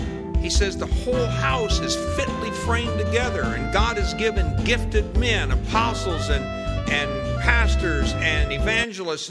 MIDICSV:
0, 0, Header, 1, 7, 480
1, 0, Start_track
1, 0, Tempo, 574713
1, 459, Time_signature, 4, 2, 24, 8
1, 7380, End_track
2, 0, Start_track
2, 0, Title_t, "Harmonica"
2, 0, Program_c, 0, 22
2, 957, Note_on_c, 0, 71, 66
2, 957, Note_on_c, 0, 73, 66
2, 957, Note_on_c, 0, 76, 94
2, 1010, Note_off_c, 0, 71, 0
2, 1030, Note_off_c, 0, 73, 0
2, 1234, Note_off_c, 0, 76, 0
2, 1271, Note_on_c, 0, 76, 98
2, 1439, Note_on_c, 0, 74, 92
2, 1451, Note_off_c, 0, 76, 0
2, 1838, Note_on_c, 0, 72, 94
2, 1850, Note_off_c, 0, 74, 0
2, 2217, Note_on_c, 0, 71, 88
2, 2229, Note_off_c, 0, 72, 0
2, 2385, Note_off_c, 0, 71, 0
2, 2393, Note_on_c, 0, 74, 103
2, 2672, Note_off_c, 0, 74, 0
2, 2697, Note_on_c, 0, 67, 65
2, 2697, Note_on_c, 0, 71, 65
2, 2697, Note_on_c, 0, 74, 93
2, 2754, Note_off_c, 0, 67, 0
2, 2761, Note_off_c, 0, 71, 0
2, 2873, Note_on_c, 0, 77, 107
2, 2886, Note_off_c, 0, 74, 0
2, 3827, Note_off_c, 0, 77, 0
2, 4797, Note_on_c, 0, 71, 65
2, 4797, Note_on_c, 0, 73, 65
2, 4797, Note_on_c, 0, 76, 93
2, 4850, Note_off_c, 0, 71, 0
2, 4852, Note_off_c, 0, 73, 0
2, 5075, Note_off_c, 0, 76, 0
2, 5104, Note_on_c, 0, 76, 105
2, 5672, Note_on_c, 0, 74, 102
2, 5685, Note_off_c, 0, 76, 0
2, 6142, Note_off_c, 0, 74, 0
2, 6153, Note_on_c, 0, 77, 91
2, 6249, Note_on_c, 0, 76, 110
2, 6261, Note_off_c, 0, 77, 0
2, 7380, Note_off_c, 0, 76, 0
2, 7380, End_track
3, 0, Start_track
3, 0, Title_t, "Clean electric guitar"
3, 0, Program_c, 1, 27
3, 0, Note_on_c, 1, 60, 69
3, 0, Note_on_c, 1, 64, 86
3, 0, Note_on_c, 1, 67, 86
3, 139, Note_off_c, 1, 60, 0
3, 142, Note_off_c, 1, 64, 0
3, 145, Note_off_c, 1, 67, 0
3, 935, Note_on_c, 1, 59, 83
3, 945, Note_on_c, 1, 64, 80
3, 949, Note_on_c, 1, 67, 81
3, 1096, Note_off_c, 1, 59, 0
3, 1101, Note_off_c, 1, 64, 0
3, 1103, Note_off_c, 1, 67, 0
3, 1899, Note_on_c, 1, 59, 90
3, 1906, Note_on_c, 1, 64, 87
3, 1916, Note_on_c, 1, 67, 95
3, 2058, Note_off_c, 1, 59, 0
3, 2062, Note_off_c, 1, 64, 0
3, 2067, Note_off_c, 1, 67, 0
3, 2854, Note_on_c, 1, 62, 79
3, 2864, Note_on_c, 1, 65, 82
3, 2868, Note_on_c, 1, 69, 102
3, 3016, Note_off_c, 1, 62, 0
3, 3021, Note_off_c, 1, 65, 0
3, 3023, Note_off_c, 1, 69, 0
3, 3815, Note_on_c, 1, 62, 78
3, 3825, Note_on_c, 1, 65, 91
3, 3830, Note_on_c, 1, 69, 85
3, 3977, Note_off_c, 1, 62, 0
3, 3982, Note_off_c, 1, 65, 0
3, 3984, Note_off_c, 1, 69, 0
3, 4772, Note_on_c, 1, 59, 81
3, 4777, Note_on_c, 1, 62, 84
3, 4786, Note_on_c, 1, 67, 88
3, 4935, Note_off_c, 1, 59, 0
3, 4937, Note_off_c, 1, 62, 0
3, 4942, Note_off_c, 1, 67, 0
3, 5724, Note_on_c, 1, 59, 88
3, 5734, Note_on_c, 1, 62, 89
3, 5740, Note_on_c, 1, 67, 93
3, 5891, Note_off_c, 1, 59, 0
3, 5896, Note_off_c, 1, 62, 0
3, 5899, Note_off_c, 1, 67, 0
3, 6687, Note_on_c, 1, 60, 83
3, 6694, Note_on_c, 1, 64, 79
3, 6703, Note_on_c, 1, 67, 96
3, 6852, Note_off_c, 1, 60, 0
3, 6855, Note_off_c, 1, 64, 0
3, 6860, Note_off_c, 1, 67, 0
3, 7380, End_track
4, 0, Start_track
4, 0, Title_t, "Clean electric guitar"
4, 0, Program_c, 2, 27
4, 285, Note_on_c, 2, 64, 88
4, 408, Note_off_c, 2, 64, 0
4, 458, Note_on_c, 2, 64, 81
4, 678, Note_off_c, 2, 64, 0
4, 762, Note_on_c, 2, 67, 93
4, 887, Note_off_c, 2, 67, 0
4, 1248, Note_on_c, 2, 67, 85
4, 1371, Note_off_c, 2, 67, 0
4, 1417, Note_on_c, 2, 64, 79
4, 1637, Note_off_c, 2, 64, 0
4, 1727, Note_on_c, 2, 62, 80
4, 1850, Note_off_c, 2, 62, 0
4, 1898, Note_on_c, 2, 59, 76
4, 2350, Note_off_c, 2, 59, 0
4, 2694, Note_on_c, 2, 65, 94
4, 2815, Note_off_c, 2, 65, 0
4, 2862, Note_on_c, 2, 62, 78
4, 3312, Note_off_c, 2, 62, 0
4, 3345, Note_on_c, 2, 60, 86
4, 3794, Note_off_c, 2, 60, 0
4, 4132, Note_on_c, 2, 60, 89
4, 4254, Note_off_c, 2, 60, 0
4, 4299, Note_on_c, 2, 67, 83
4, 4518, Note_off_c, 2, 67, 0
4, 4605, Note_on_c, 2, 65, 94
4, 4729, Note_off_c, 2, 65, 0
4, 5084, Note_on_c, 2, 67, 87
4, 5209, Note_off_c, 2, 67, 0
4, 5256, Note_on_c, 2, 65, 82
4, 5477, Note_off_c, 2, 65, 0
4, 5565, Note_on_c, 2, 62, 79
4, 5689, Note_off_c, 2, 62, 0
4, 5736, Note_on_c, 2, 59, 77
4, 6188, Note_off_c, 2, 59, 0
4, 6521, Note_on_c, 2, 64, 97
4, 6646, Note_off_c, 2, 64, 0
4, 6697, Note_on_c, 2, 62, 79
4, 7149, Note_off_c, 2, 62, 0
4, 7181, Note_on_c, 2, 60, 85
4, 7380, Note_off_c, 2, 60, 0
4, 7380, End_track
5, 0, Start_track
5, 0, Title_t, "Reed electric piano"
5, 0, Program_c, 3, 4
5, 0, Note_on_c, 3, 52, 86
5, 0, Note_on_c, 3, 55, 81
5, 0, Note_on_c, 3, 60, 83
5, 0, Note_on_c, 3, 64, 82
5, 0, Note_on_c, 3, 67, 97
5, 0, Note_on_c, 3, 79, 74
5, 122, Note_off_c, 3, 79, 0
5, 146, Note_on_c, 3, 81, 75
5, 385, Note_off_c, 3, 55, 0
5, 385, Note_off_c, 3, 60, 0
5, 386, Note_off_c, 3, 64, 0
5, 386, Note_off_c, 3, 67, 0
5, 387, Note_off_c, 3, 52, 0
5, 443, Note_off_c, 3, 81, 0
5, 459, Note_on_c, 3, 64, 73
5, 460, Note_on_c, 3, 59, 74
5, 461, Note_on_c, 3, 52, 78
5, 461, Note_on_c, 3, 55, 78
5, 461, Note_on_c, 3, 66, 69
5, 513, Note_on_c, 3, 67, 95
5, 529, Note_off_c, 3, 66, 0
5, 865, Note_off_c, 3, 64, 0
5, 866, Note_off_c, 3, 52, 0
5, 866, Note_off_c, 3, 55, 0
5, 866, Note_off_c, 3, 59, 0
5, 892, Note_off_c, 3, 67, 0
5, 950, Note_on_c, 3, 55, 70
5, 951, Note_on_c, 3, 59, 72
5, 951, Note_on_c, 3, 64, 72
5, 953, Note_on_c, 3, 67, 86
5, 956, Note_on_c, 3, 52, 79
5, 1351, Note_off_c, 3, 55, 0
5, 1351, Note_off_c, 3, 64, 0
5, 1352, Note_off_c, 3, 59, 0
5, 1352, Note_off_c, 3, 67, 0
5, 1354, Note_off_c, 3, 52, 0
5, 1420, Note_on_c, 3, 64, 69
5, 1422, Note_on_c, 3, 52, 70
5, 1423, Note_on_c, 3, 55, 70
5, 1423, Note_on_c, 3, 67, 77
5, 1424, Note_on_c, 3, 59, 68
5, 1826, Note_off_c, 3, 64, 0
5, 1827, Note_off_c, 3, 52, 0
5, 1828, Note_off_c, 3, 55, 0
5, 1828, Note_off_c, 3, 59, 0
5, 1828, Note_off_c, 3, 67, 0
5, 1898, Note_on_c, 3, 55, 69
5, 1899, Note_on_c, 3, 67, 86
5, 1901, Note_on_c, 3, 59, 68
5, 1903, Note_on_c, 3, 64, 68
5, 1904, Note_on_c, 3, 52, 72
5, 2305, Note_off_c, 3, 55, 0
5, 2306, Note_off_c, 3, 67, 0
5, 2307, Note_off_c, 3, 59, 0
5, 2308, Note_off_c, 3, 52, 0
5, 2308, Note_off_c, 3, 64, 0
5, 2379, Note_on_c, 3, 53, 73
5, 2382, Note_on_c, 3, 62, 64
5, 2383, Note_on_c, 3, 69, 78
5, 2384, Note_on_c, 3, 57, 67
5, 2384, Note_on_c, 3, 64, 55
5, 2434, Note_on_c, 3, 65, 68
5, 2451, Note_off_c, 3, 64, 0
5, 2786, Note_off_c, 3, 53, 0
5, 2787, Note_off_c, 3, 62, 0
5, 2788, Note_off_c, 3, 57, 0
5, 2788, Note_off_c, 3, 69, 0
5, 2813, Note_off_c, 3, 65, 0
5, 2866, Note_on_c, 3, 57, 73
5, 2866, Note_on_c, 3, 69, 85
5, 2868, Note_on_c, 3, 53, 76
5, 2868, Note_on_c, 3, 62, 71
5, 2872, Note_on_c, 3, 65, 76
5, 3270, Note_off_c, 3, 57, 0
5, 3270, Note_off_c, 3, 62, 0
5, 3270, Note_off_c, 3, 69, 0
5, 3271, Note_off_c, 3, 53, 0
5, 3273, Note_off_c, 3, 65, 0
5, 3349, Note_on_c, 3, 53, 80
5, 3349, Note_on_c, 3, 65, 70
5, 3350, Note_on_c, 3, 62, 71
5, 3351, Note_on_c, 3, 57, 70
5, 3352, Note_on_c, 3, 69, 89
5, 3751, Note_off_c, 3, 53, 0
5, 3751, Note_off_c, 3, 62, 0
5, 3751, Note_off_c, 3, 65, 0
5, 3752, Note_off_c, 3, 57, 0
5, 3752, Note_off_c, 3, 69, 0
5, 3825, Note_on_c, 3, 62, 85
5, 3828, Note_on_c, 3, 53, 86
5, 3828, Note_on_c, 3, 57, 82
5, 3828, Note_on_c, 3, 65, 81
5, 3828, Note_on_c, 3, 68, 78
5, 3880, Note_on_c, 3, 69, 98
5, 3894, Note_off_c, 3, 68, 0
5, 4229, Note_off_c, 3, 62, 0
5, 4230, Note_off_c, 3, 65, 0
5, 4231, Note_off_c, 3, 53, 0
5, 4231, Note_off_c, 3, 57, 0
5, 4257, Note_off_c, 3, 69, 0
5, 4303, Note_on_c, 3, 55, 88
5, 4304, Note_on_c, 3, 59, 77
5, 4304, Note_on_c, 3, 62, 81
5, 4304, Note_on_c, 3, 67, 79
5, 4308, Note_on_c, 3, 71, 91
5, 4708, Note_off_c, 3, 55, 0
5, 4708, Note_off_c, 3, 59, 0
5, 4708, Note_off_c, 3, 62, 0
5, 4708, Note_off_c, 3, 67, 0
5, 4710, Note_off_c, 3, 71, 0
5, 4782, Note_on_c, 3, 59, 75
5, 4783, Note_on_c, 3, 67, 71
5, 4784, Note_on_c, 3, 55, 79
5, 4784, Note_on_c, 3, 62, 69
5, 4788, Note_on_c, 3, 70, 68
5, 4842, Note_on_c, 3, 71, 88
5, 4853, Note_off_c, 3, 70, 0
5, 5187, Note_off_c, 3, 59, 0
5, 5188, Note_off_c, 3, 55, 0
5, 5188, Note_off_c, 3, 62, 0
5, 5188, Note_off_c, 3, 67, 0
5, 5217, Note_off_c, 3, 71, 0
5, 5255, Note_on_c, 3, 59, 68
5, 5258, Note_on_c, 3, 62, 70
5, 5258, Note_on_c, 3, 67, 74
5, 5258, Note_on_c, 3, 71, 85
5, 5261, Note_on_c, 3, 55, 78
5, 5663, Note_off_c, 3, 59, 0
5, 5665, Note_off_c, 3, 62, 0
5, 5665, Note_off_c, 3, 67, 0
5, 5665, Note_off_c, 3, 71, 0
5, 5667, Note_off_c, 3, 55, 0
5, 5738, Note_on_c, 3, 62, 67
5, 5739, Note_on_c, 3, 55, 74
5, 5740, Note_on_c, 3, 59, 68
5, 5740, Note_on_c, 3, 67, 64
5, 5740, Note_on_c, 3, 71, 78
5, 6145, Note_off_c, 3, 55, 0
5, 6145, Note_off_c, 3, 62, 0
5, 6146, Note_off_c, 3, 59, 0
5, 6146, Note_off_c, 3, 67, 0
5, 6146, Note_off_c, 3, 71, 0
5, 6216, Note_on_c, 3, 67, 65
5, 6218, Note_on_c, 3, 60, 66
5, 6218, Note_on_c, 3, 72, 80
5, 6219, Note_on_c, 3, 55, 70
5, 6219, Note_on_c, 3, 64, 63
5, 6624, Note_off_c, 3, 60, 0
5, 6624, Note_off_c, 3, 67, 0
5, 6625, Note_off_c, 3, 55, 0
5, 6625, Note_off_c, 3, 64, 0
5, 6625, Note_off_c, 3, 72, 0
5, 6697, Note_on_c, 3, 64, 68
5, 6700, Note_on_c, 3, 55, 79
5, 6701, Note_on_c, 3, 60, 76
5, 6702, Note_on_c, 3, 72, 89
5, 6704, Note_on_c, 3, 67, 67
5, 7003, Note_on_c, 3, 76, 66
5, 7104, Note_off_c, 3, 64, 0
5, 7105, Note_off_c, 3, 55, 0
5, 7106, Note_off_c, 3, 60, 0
5, 7106, Note_off_c, 3, 72, 0
5, 7108, Note_off_c, 3, 67, 0
5, 7165, Note_off_c, 3, 76, 0
5, 7175, Note_on_c, 3, 55, 93
5, 7177, Note_on_c, 3, 60, 80
5, 7177, Note_on_c, 3, 72, 97
5, 7178, Note_on_c, 3, 64, 82
5, 7178, Note_on_c, 3, 79, 72
5, 7180, Note_on_c, 3, 67, 86
5, 7380, Note_off_c, 3, 55, 0
5, 7380, Note_off_c, 3, 60, 0
5, 7380, Note_off_c, 3, 64, 0
5, 7380, Note_off_c, 3, 67, 0
5, 7380, Note_off_c, 3, 72, 0
5, 7380, Note_off_c, 3, 79, 0
5, 7380, End_track
6, 0, Start_track
6, 0, Title_t, "Upright bass"
6, 0, Program_c, 4, 32
6, 0, Note_on_c, 4, 40, 95
6, 244, Note_off_c, 4, 40, 0
6, 285, Note_on_c, 4, 39, 91
6, 360, Note_off_c, 4, 39, 0
6, 459, Note_on_c, 4, 40, 115
6, 723, Note_off_c, 4, 40, 0
6, 762, Note_on_c, 4, 40, 83
6, 913, Note_off_c, 4, 40, 0
6, 938, Note_on_c, 4, 35, 101
6, 1203, Note_off_c, 4, 35, 0
6, 1245, Note_on_c, 4, 52, 94
6, 1527, Note_off_c, 4, 52, 0
6, 1730, Note_on_c, 4, 40, 88
6, 1803, Note_off_c, 4, 40, 0
6, 1811, Note_on_c, 4, 41, 78
6, 1886, Note_off_c, 4, 41, 0
6, 1895, Note_on_c, 4, 39, 91
6, 2162, Note_off_c, 4, 39, 0
6, 2194, Note_on_c, 4, 40, 92
6, 2349, Note_off_c, 4, 40, 0
6, 2369, Note_on_c, 4, 41, 107
6, 2638, Note_off_c, 4, 41, 0
6, 2684, Note_on_c, 4, 41, 93
6, 2835, Note_off_c, 4, 41, 0
6, 2853, Note_on_c, 4, 33, 95
6, 3165, Note_on_c, 4, 53, 92
6, 3177, Note_off_c, 4, 33, 0
6, 3448, Note_off_c, 4, 53, 0
6, 3648, Note_on_c, 4, 41, 91
6, 3722, Note_off_c, 4, 41, 0
6, 3730, Note_on_c, 4, 43, 89
6, 3806, Note_off_c, 4, 43, 0
6, 3820, Note_on_c, 4, 29, 90
6, 4085, Note_off_c, 4, 29, 0
6, 4130, Note_on_c, 4, 30, 102
6, 4278, Note_off_c, 4, 30, 0
6, 4301, Note_on_c, 4, 31, 104
6, 4565, Note_off_c, 4, 31, 0
6, 4603, Note_on_c, 4, 33, 97
6, 4754, Note_off_c, 4, 33, 0
6, 4775, Note_on_c, 4, 31, 94
6, 5042, Note_off_c, 4, 31, 0
6, 5083, Note_on_c, 4, 43, 83
6, 5366, Note_off_c, 4, 43, 0
6, 5561, Note_on_c, 4, 31, 94
6, 5638, Note_off_c, 4, 31, 0
6, 5642, Note_on_c, 4, 33, 82
6, 5719, Note_off_c, 4, 33, 0
6, 5724, Note_on_c, 4, 34, 86
6, 5995, Note_off_c, 4, 34, 0
6, 6032, Note_on_c, 4, 35, 92
6, 6187, Note_off_c, 4, 35, 0
6, 6209, Note_on_c, 4, 36, 109
6, 6478, Note_off_c, 4, 36, 0
6, 6517, Note_on_c, 4, 36, 98
6, 6686, Note_on_c, 4, 31, 96
6, 6699, Note_off_c, 4, 36, 0
6, 6956, Note_off_c, 4, 31, 0
6, 6999, Note_on_c, 4, 48, 90
6, 7283, Note_off_c, 4, 48, 0
6, 7380, End_track
7, 0, Start_track
7, 0, Title_t, "Drums"
7, 287, Note_on_c, 9, 46, 52
7, 289, Note_on_c, 9, 36, 90
7, 370, Note_off_c, 9, 46, 0
7, 372, Note_off_c, 9, 36, 0
7, 458, Note_on_c, 9, 42, 83
7, 460, Note_on_c, 9, 36, 104
7, 541, Note_off_c, 9, 42, 0
7, 543, Note_off_c, 9, 36, 0
7, 765, Note_on_c, 9, 36, 93
7, 769, Note_on_c, 9, 42, 74
7, 848, Note_off_c, 9, 36, 0
7, 853, Note_off_c, 9, 42, 0
7, 939, Note_on_c, 9, 38, 98
7, 939, Note_on_c, 9, 42, 100
7, 1023, Note_off_c, 9, 38, 0
7, 1023, Note_off_c, 9, 42, 0
7, 1246, Note_on_c, 9, 42, 63
7, 1330, Note_off_c, 9, 42, 0
7, 1420, Note_on_c, 9, 42, 93
7, 1422, Note_on_c, 9, 36, 92
7, 1504, Note_off_c, 9, 42, 0
7, 1506, Note_off_c, 9, 36, 0
7, 1732, Note_on_c, 9, 42, 70
7, 1815, Note_off_c, 9, 42, 0
7, 1893, Note_on_c, 9, 42, 87
7, 1905, Note_on_c, 9, 38, 105
7, 1976, Note_off_c, 9, 42, 0
7, 1989, Note_off_c, 9, 38, 0
7, 2210, Note_on_c, 9, 38, 35
7, 2210, Note_on_c, 9, 42, 78
7, 2293, Note_off_c, 9, 42, 0
7, 2294, Note_off_c, 9, 38, 0
7, 2382, Note_on_c, 9, 42, 79
7, 2465, Note_off_c, 9, 42, 0
7, 2544, Note_on_c, 9, 38, 35
7, 2628, Note_off_c, 9, 38, 0
7, 2696, Note_on_c, 9, 42, 80
7, 2779, Note_off_c, 9, 42, 0
7, 2868, Note_on_c, 9, 38, 100
7, 2868, Note_on_c, 9, 42, 103
7, 2952, Note_off_c, 9, 38, 0
7, 2952, Note_off_c, 9, 42, 0
7, 3166, Note_on_c, 9, 36, 90
7, 3174, Note_on_c, 9, 42, 66
7, 3249, Note_off_c, 9, 36, 0
7, 3257, Note_off_c, 9, 42, 0
7, 3344, Note_on_c, 9, 36, 94
7, 3348, Note_on_c, 9, 42, 94
7, 3428, Note_off_c, 9, 36, 0
7, 3432, Note_off_c, 9, 42, 0
7, 3649, Note_on_c, 9, 36, 91
7, 3657, Note_on_c, 9, 42, 70
7, 3732, Note_off_c, 9, 36, 0
7, 3741, Note_off_c, 9, 42, 0
7, 3820, Note_on_c, 9, 42, 88
7, 3833, Note_on_c, 9, 38, 106
7, 3904, Note_off_c, 9, 42, 0
7, 3916, Note_off_c, 9, 38, 0
7, 4132, Note_on_c, 9, 36, 93
7, 4136, Note_on_c, 9, 38, 34
7, 4136, Note_on_c, 9, 42, 75
7, 4216, Note_off_c, 9, 36, 0
7, 4219, Note_off_c, 9, 42, 0
7, 4220, Note_off_c, 9, 38, 0
7, 4303, Note_on_c, 9, 36, 106
7, 4306, Note_on_c, 9, 42, 82
7, 4386, Note_off_c, 9, 36, 0
7, 4389, Note_off_c, 9, 42, 0
7, 4460, Note_on_c, 9, 38, 37
7, 4543, Note_off_c, 9, 38, 0
7, 4606, Note_on_c, 9, 36, 88
7, 4610, Note_on_c, 9, 42, 76
7, 4690, Note_off_c, 9, 36, 0
7, 4693, Note_off_c, 9, 42, 0
7, 4696, Note_on_c, 9, 38, 38
7, 4780, Note_off_c, 9, 38, 0
7, 4787, Note_on_c, 9, 38, 96
7, 4787, Note_on_c, 9, 42, 100
7, 4870, Note_off_c, 9, 38, 0
7, 4871, Note_off_c, 9, 42, 0
7, 5088, Note_on_c, 9, 42, 63
7, 5171, Note_off_c, 9, 42, 0
7, 5261, Note_on_c, 9, 36, 99
7, 5261, Note_on_c, 9, 42, 94
7, 5344, Note_off_c, 9, 36, 0
7, 5344, Note_off_c, 9, 42, 0
7, 5572, Note_on_c, 9, 42, 68
7, 5655, Note_off_c, 9, 42, 0
7, 5731, Note_on_c, 9, 42, 90
7, 5744, Note_on_c, 9, 38, 103
7, 5815, Note_off_c, 9, 42, 0
7, 5827, Note_off_c, 9, 38, 0
7, 6045, Note_on_c, 9, 38, 34
7, 6045, Note_on_c, 9, 46, 52
7, 6128, Note_off_c, 9, 46, 0
7, 6129, Note_off_c, 9, 38, 0
7, 6212, Note_on_c, 9, 42, 84
7, 6296, Note_off_c, 9, 42, 0
7, 6371, Note_on_c, 9, 38, 36
7, 6455, Note_off_c, 9, 38, 0
7, 6521, Note_on_c, 9, 42, 75
7, 6605, Note_off_c, 9, 42, 0
7, 6698, Note_on_c, 9, 38, 95
7, 6699, Note_on_c, 9, 42, 99
7, 6782, Note_off_c, 9, 38, 0
7, 6782, Note_off_c, 9, 42, 0
7, 6998, Note_on_c, 9, 36, 87
7, 6999, Note_on_c, 9, 42, 63
7, 7082, Note_off_c, 9, 36, 0
7, 7083, Note_off_c, 9, 42, 0
7, 7176, Note_on_c, 9, 36, 90
7, 7178, Note_on_c, 9, 38, 65
7, 7260, Note_off_c, 9, 36, 0
7, 7261, Note_off_c, 9, 38, 0
7, 7332, Note_on_c, 9, 38, 58
7, 7380, Note_off_c, 9, 38, 0
7, 7380, End_track
0, 0, End_of_file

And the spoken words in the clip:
he says the whole house is fitly framed together, and God has given gifted men, apostles, and, and pastors, and evangelists,